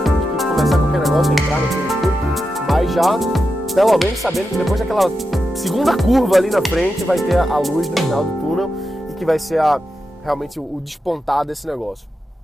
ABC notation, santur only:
X:1
M:4/4
L:1/16
Q:"Swing 16ths" 1/4=91
K:Dm
V:1 name="Santur"
D z C2 D2 C z A C2 A z F2 A | z16 | z16 | z16 |]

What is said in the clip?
acho que começar qualquer negócio é entrar no túnel escuro, mas já pelo menos sabendo que depois daquela segunda curva ali na frente vai ter a luz no final do túnel e que vai ser a realmente o, despontar desse negócio.